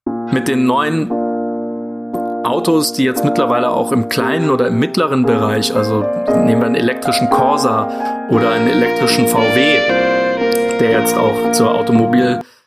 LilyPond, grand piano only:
\new Staff \with { instrumentName = "Grand piano" } { \time 4/4 \key bes \major \tempo 4 = 58 << { r1 | r4. c''16 d''16 ees''8. f''16 \tuplet 3/2 { g''4 aes''8 } | r1 | } \\ { bes,4 <bes d' f'>4 <bes d' f'>4 <bes d' f'>4 | c4 <bes c' aes'>4 <bes c' aes'>4 <bes c' aes'>4 | bes8 f'8 bes8 f'8 bes8 f'8 bes8 f'8 | } >> }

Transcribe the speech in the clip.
mit den neuen Autos, die jetzt mittlerweile auch im kleinen oder im mittleren Bereich, also nehmen wir einen elektrischen Corsa oder einen elektrischen VW, der jetzt auch zur Automobilmesse